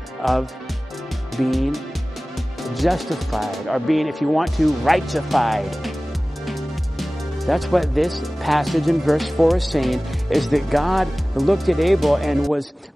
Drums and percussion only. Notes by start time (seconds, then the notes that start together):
0.06 closed hi-hat
0.27 kick, snare, closed hi-hat
0.48 closed hi-hat
0.69 kick, snare, closed hi-hat
0.90 closed hi-hat
0.94 closed hi-hat
0.97 closed hi-hat
1.11 kick, snare, closed hi-hat
1.32 snare, closed hi-hat
1.53 kick, snare, closed hi-hat
1.74 snare, closed hi-hat
1.95 kick, snare, closed hi-hat
2.16 snare, closed hi-hat
2.37 kick, snare, closed hi-hat
2.58 snare, closed hi-hat
2.62 closed hi-hat
2.65 closed hi-hat
2.79 kick, snare, closed hi-hat
2.91 snare
3.00 snare, closed hi-hat
3.12 snare
3.21 kick, snare, closed hi-hat
3.33 snare
3.42 snare, closed hi-hat
3.53 snare
4.47 kick, closed hi-hat, crash
4.68 closed hi-hat
4.89 closed hi-hat
5.10 closed hi-hat
5.16 closed hi-hat
5.31 snare, closed hi-hat
5.52 closed hi-hat
5.73 closed hi-hat
5.84 snare
5.94 closed hi-hat
6.15 kick, closed hi-hat
6.36 closed hi-hat
6.47 snare
6.57 closed hi-hat
6.78 kick, closed hi-hat
6.83 closed hi-hat
6.99 snare, closed hi-hat
7.20 closed hi-hat
7.41 closed hi-hat
7.62 closed hi-hat
7.83 kick, closed hi-hat
8.04 closed hi-hat
8.25 closed hi-hat
8.46 closed hi-hat
8.51 closed hi-hat
8.67 snare, closed hi-hat
8.88 closed hi-hat
9.09 closed hi-hat
9.20 snare
9.30 closed hi-hat
9.51 kick, closed hi-hat
9.72 closed hi-hat
9.83 snare
9.93 closed hi-hat
10.13 kick, closed hi-hat
10.19 closed hi-hat
10.35 snare, closed hi-hat
10.55 closed hi-hat
10.76 closed hi-hat
10.97 closed hi-hat
11.18 kick, closed hi-hat, ride
11.39 closed hi-hat
11.60 closed hi-hat
11.81 closed hi-hat
11.87 closed hi-hat
12.02 snare, closed hi-hat
12.23 closed hi-hat
12.44 closed hi-hat